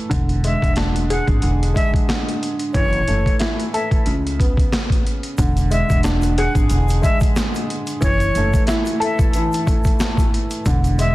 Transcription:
Already playing: upright piano E3 A3 E4 A4
0.09 upright bass E1, upright piano D3, kick, closed hi-hat
0.29 closed hi-hat
0.44 upright piano G#3, flute E5, closed hi-hat
0.62 upright bass E1, kick, closed hi-hat
0.76 upright piano D4, snare, closed hi-hat
0.96 closed hi-hat
1.10 upright piano G#4, flute F#5, closed hi-hat
1.28 upright bass G#1, kick, closed hi-hat
1.42 upright bass E1, upright piano D3, closed hi-hat
1.63 closed hi-hat
1.74 upright piano G#3, flute E5, kick, closed hi-hat
1.94 kick, closed hi-hat
2.09 snare, closed hi-hat
2.29 closed hi-hat
2.43 closed hi-hat
2.59 closed hi-hat
2.73 upright bass F#1, upright piano E3, flute C#5, kick, closed hi-hat
2.93 closed hi-hat
3.08 upright bass F#1, upright piano A3, closed hi-hat
3.26 kick, closed hi-hat
3.40 upright piano E4, snare, closed hi-hat
3.60 closed hi-hat
3.73 upright piano A4, flute E5, closed hi-hat
3.91 kick, closed hi-hat
4.06 upright bass C#2, upright piano C#3, closed hi-hat
4.27 closed hi-hat
4.39 upright piano B3, kick, closed hi-hat
4.57 kick, closed hi-hat
4.73 snare, closed hi-hat
4.90 kick, closed hi-hat
5.07 closed hi-hat
5.23 closed hi-hat
5.38 upright bass E1, upright piano D3, kick, closed hi-hat, shaker
5.57 closed hi-hat, shaker
5.71 upright piano G#3, flute E5, closed hi-hat, shaker
5.90 upright bass E1, kick, closed hi-hat, shaker
6.03 upright piano D4, snare, closed hi-hat, shaker
6.22 closed hi-hat, shaker
6.37 upright piano G#4, flute F#5, closed hi-hat
6.55 upright bass G#1, kick, closed hi-hat, shaker
6.70 upright bass E1, upright piano D3, closed hi-hat, shaker
6.89 closed hi-hat, shaker
7.02 upright piano G#3, flute E5, kick, closed hi-hat, shaker
7.20 kick, closed hi-hat, shaker
7.36 snare, closed hi-hat, shaker
7.55 closed hi-hat, shaker
7.70 closed hi-hat
7.87 closed hi-hat, shaker
8.01 upright bass F#1, upright piano E3, flute C#5, kick, closed hi-hat, shaker
8.20 closed hi-hat, shaker
8.35 upright bass F#1, upright piano A3, closed hi-hat, shaker
8.53 kick, closed hi-hat, shaker
8.67 upright piano E4, snare, closed hi-hat, shaker
8.85 closed hi-hat, shaker
9.00 upright piano A4, flute E5, closed hi-hat
9.19 kick, closed hi-hat, shaker
9.33 upright piano E3, closed hi-hat, shaker
9.53 closed hi-hat, shaker
9.66 upright piano A3, kick, closed hi-hat, shaker
9.84 kick, closed hi-hat, shaker
10.00 snare, closed hi-hat, shaker
10.17 kick, closed hi-hat, shaker
10.34 closed hi-hat
10.51 closed hi-hat, shaker
10.66 upright bass E1, upright piano D3, kick, closed hi-hat, shaker
10.84 closed hi-hat, shaker
10.98 upright piano G#3, flute E5, closed hi-hat, shaker

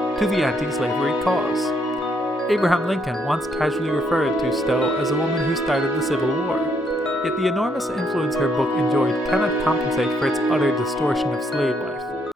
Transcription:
Already playing: bassoon B2, violin section B3 D#4, clarinet D#4, grand piano C#5
0.15 clarinet D#4, marimba C#5, glockenspiel G#6
0.33 clarinet D#4, grand piano D#5, glockenspiel F#6
0.53 clarinet D#4, marimba G#4
0.70 clarinet D#4, grand piano F#5
0.89 clarinet D#4, grand piano D#5, glockenspiel B5
1.08 clarinet D#4, glockenspiel D#6
1.27 clarinet D#4, grand piano G#4, glockenspiel G#6
1.46 clarinet D#4, marimba D#4
1.64 clarinet D#4, marimba B4, grand piano D#5, glockenspiel C#6
1.83 clarinet D#4, glockenspiel B5
2.01 clarinet D#4, marimba D#4, grand piano F#5, glockenspiel D#6
2.20 clarinet D#4, grand piano C#5
2.39 clarinet D#4, marimba C#5, glockenspiel G#6
2.57 clarinet D#4, grand piano D#5, glockenspiel F#6
2.77 clarinet D#4, marimba G#4
2.94 grand piano F#5
3.13 bassoon C#2, violin section B3 E4, clarinet E4, glockenspiel G#6
3.32 clarinet E4, glockenspiel D#6
3.51 clarinet E4, grand piano G#4, glockenspiel F#6
3.70 marimba D#4, clarinet E4
3.88 clarinet E4, marimba G#4, grand piano D#5, glockenspiel C#6
4.07 clarinet E4, glockenspiel B5
4.26 marimba D#4, clarinet E4, grand piano E5
4.44 clarinet E4, grand piano C#5
4.63 clarinet E4, marimba B4, glockenspiel F#6
4.80 clarinet E4, grand piano D#5, glockenspiel E6
5.00 clarinet E4, marimba F#4
5.19 clarinet E4, grand piano E5
5.37 clarinet E4, glockenspiel G#6
5.56 clarinet E4, glockenspiel D#6
5.75 clarinet E4, grand piano G#4, glockenspiel F#6
5.94 marimba D#4, clarinet E4
6.12 clarinet E4, marimba G#4, grand piano D#5, glockenspiel C#6
6.30 clarinet E4, glockenspiel B5
6.49 marimba D#4, clarinet E4, grand piano E5
6.68 clarinet E4, grand piano C#5
6.87 clarinet E4, marimba B4, glockenspiel F#6
7.05 clarinet E4, grand piano D#5, glockenspiel E6
7.24 clarinet E4, marimba F#4
7.42 grand piano E5
7.61 bassoon B2, violin section B3 D#4, clarinet D#4
7.80 clarinet D#4, glockenspiel D#6
7.98 clarinet D#4, grand piano G#4, glockenspiel G#6
8.17 marimba D#4, clarinet D#4
8.35 clarinet D#4, marimba B4, grand piano D#5, glockenspiel C#6
8.54 clarinet D#4, glockenspiel B5
8.71 marimba D#4, clarinet D#4, grand piano F#5
8.91 clarinet D#4, grand piano C#5
9.10 clarinet D#4, glockenspiel G#6
9.28 clarinet D#4, grand piano D#5, glockenspiel F#6
9.48 clarinet D#4, marimba G#4
9.66 clarinet D#4, grand piano F#5
9.85 clarinet D#4
10.03 clarinet D#4, glockenspiel D#6
10.21 clarinet D#4, grand piano G#4, glockenspiel G#6
10.41 marimba D#4, clarinet D#4
10.58 clarinet D#4, marimba B4, grand piano D#5, glockenspiel C#6
10.78 clarinet D#4, glockenspiel B5
10.96 marimba D#4, clarinet D#4, grand piano F#5
11.14 clarinet D#4, grand piano C#5
11.33 clarinet D#4, glockenspiel G#6
11.52 clarinet D#4, grand piano D#5, glockenspiel F#6
11.71 clarinet D#4, marimba G#4
11.90 grand piano F#5
12.08 bassoon C#2, violin section B3 E4, clarinet E4
12.27 clarinet E4, glockenspiel D#6

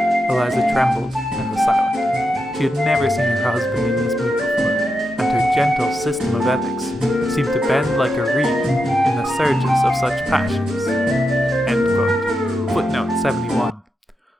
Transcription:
Already playing: upright bass F2, nylon-string guitar F3 A3 D4 G4, flute F5
0.10 snare
0.29 flute D#5, kick, snare, shaker
0.50 upright bass C2, nylon-string guitar C3 A3 D4 G4, flute F5, kick, cross-stick, snare, shaker
0.70 upright bass C2, flute G5, snare, shaker
0.91 snare, shaker
1.11 flute A5, kick, snare, shaker
1.31 upright bass A1, nylon-string guitar A2 G3 C4 D#4, kick, cross-stick, snare, shaker
1.52 flute G5, snare, shaker
1.73 snare
1.93 nylon-string guitar C4 F#4 A4, flute F5, kick, cross-stick, snare, shaker
2.13 upright bass D2, nylon-string guitar D3, flute F#5, kick, snare, shaker
2.33 upright bass A1, flute A5, snare, shaker
2.54 nylon-string guitar C4 F#4 A4, cross-stick, snare, shaker
2.74 flute F5, kick, snare, shaker
2.94 upright bass G1, nylon-string guitar G3 A#3 F4 A4, kick, cross-stick, snare, shaker
3.15 flute D5, snare, shaker
3.35 snare
3.55 flute C5, kick, snare, shaker
3.76 upright bass D2, nylon-string guitar D3 A#3 F4 A4, kick, cross-stick, snare, shaker
3.96 upright bass D2, snare, shaker
4.17 flute A#4, snare
4.37 flute D5, kick, snare, shaker
4.57 upright bass A1, nylon-string guitar A2 G3 C4 D#4, kick, cross-stick, snare, shaker
4.78 snare, shaker
4.87 flute D#5
4.98 snare
5.18 nylon-string guitar C4 F#4 A4, flute F#5, kick, cross-stick, snare, shaker
5.39 upright bass D2, nylon-string guitar D3, kick, snare, shaker
5.59 upright bass A1, snare, shaker
5.79 nylon-string guitar C4 F#4 A4, cross-stick, snare, shaker
6.00 kick, snare, shaker
6.19 upright bass G1, nylon-string guitar G3 A#3 F4 A4, kick, cross-stick, snare, shaker
6.40 grand piano A5, snare, shaker
6.61 snare
6.81 kick, snare, shaker
7.01 upright bass D2, nylon-string guitar D3 A#3 F4 A4, kick, cross-stick, snare, shaker
7.07 flute A#4
7.21 upright bass D2, flute A4, snare, shaker
7.42 snare
7.47 flute C5
7.62 nylon-string guitar C4 F4 G#4, flute A#4, grand piano A#5, kick, snare, shaker
7.82 upright bass D2, nylon-string guitar D3, kick, cross-stick, snare, shaker
7.87 flute C5
8.03 flute C#5, snare, shaker
8.24 flute D5, snare
8.43 nylon-string guitar B3 F4 A#4, flute D#5, grand piano A#5, kick, cross-stick, snare, shaker
8.64 upright bass C#2, nylon-string guitar C#3, kick, snare, shaker
8.69 flute F5
8.84 upright bass G#1, flute G5, snare, shaker
9.05 nylon-string guitar B3 F4 A#4, cross-stick, snare
9.09 flute G#5
9.24 flute A#5, grand piano D#6, kick, snare, shaker
9.45 upright bass C2, nylon-string guitar C3 D#3 A#3 D4, kick, cross-stick, snare, shaker
9.50 flute A5
9.64 flute G5, grand piano C6, snare, shaker
9.86 snare
9.90 flute F5
10.06 flute D5, kick, snare, shaker
10.25 nylon-string guitar G2 D#3 A#3 D4, upright bass G2, kick, cross-stick, snare, shaker
10.30 flute D#5
10.46 upright bass G2, flute G4, snare, shaker
10.67 snare, shaker
10.71 flute A#4
10.86 nylon-string guitar A#3 E4 A4, flute D5, kick, snare, shaker
11.07 upright bass C2, nylon-string guitar C3, kick, cross-stick, snare, shaker
11.11 flute E5
11.27 flute D5, snare, shaker
11.47 snare
11.52 flute C5
11.67 nylon-string guitar A#3 E4, flute A#4, kick, cross-stick, snare, shaker
11.87 upright bass G2, nylon-string guitar G2, kick, snare, shaker
12.07 upright bass G2, grand piano A5, snare, shaker
12.28 nylon-string guitar A#3 E4 A4, cross-stick, snare, shaker
12.48 kick, snare, shaker
12.68 upright bass F2, nylon-string guitar F3 A3 D4 G4, grand piano F5, kick, cross-stick, snare, shaker
12.89 snare, shaker
13.09 grand piano A5, snare
13.29 kick, snare, shaker
13.49 upright bass C2, nylon-string guitar C3 A3 D4 G4, kick, cross-stick, snare, shaker
13.54 flute A5

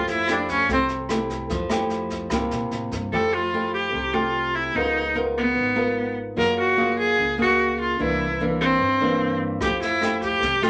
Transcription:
Already playing: upright bass F2, nylon-string guitar F3 A3 E4 G4
0.07 viola E4, snare
0.28 nylon-string guitar A3 E4 G4, cross-stick, snare
0.32 viola D4
0.48 viola C#4, kick, snare
0.68 upright bass C2, nylon-string guitar C3 A3 E4 G4, kick, snare
0.73 viola C4
0.88 snare
1.09 nylon-string guitar A3 E4 G4, cross-stick, snare
1.30 kick, snare
1.49 upright bass F2, nylon-string guitar F3, kick, snare
1.70 nylon-string guitar A3 E4 G4, cross-stick, snare
1.90 snare
2.10 kick, snare
2.30 upright bass C2, nylon-string guitar C3 A#3 E4 G4, kick, cross-stick, snare
2.51 upright bass A#2, snare
2.71 upright bass A2, snare
2.91 upright bass G2, kick, snare
3.12 upright bass F2, nylon-string guitar F3 A3 E4 G4, viola A4
3.34 viola F4
3.53 nylon-string guitar A3 E4 G4
3.74 viola G4
3.92 upright bass C2, nylon-string guitar C3
4.13 nylon-string guitar A3 G4, viola F4
4.55 viola E4
4.74 upright bass C#2, nylon-string guitar C#3 B3 F4 A#4, viola D#4
5.15 nylon-string guitar B3 F4 A#4
5.38 viola B3
5.55 upright bass G#1, nylon-string guitar G#2
5.75 nylon-string guitar B3 F4 A#4
6.36 upright bass F#2, nylon-string guitar F#3 A#3 F4 G#4, viola A#4
6.59 viola F#4
6.77 nylon-string guitar A#3 F4 G#4
6.99 viola G#4
7.18 upright bass C#2, nylon-string guitar C#3
7.38 nylon-string guitar A#3 G#4, viola F#4
7.80 viola F4
7.94 viola F4
7.99 upright bass C2, nylon-string guitar C3 E3 A#3 D4, viola E4
8.40 nylon-string guitar E3 A#3 D4
8.60 viola C4
8.80 upright bass G2, nylon-string guitar G2
9.00 nylon-string guitar E3 A#3 D4
9.60 upright bass F2, nylon-string guitar F3 A3 E4 G4, viola G4, kick, cross-stick, snare
9.81 viola E4, snare
10.01 nylon-string guitar A3 E4 G4, cross-stick, snare
10.21 viola G4, kick, snare
10.42 upright bass C2, nylon-string guitar C3, kick, snare
10.62 nylon-string guitar A3 G4, viola F4, snare

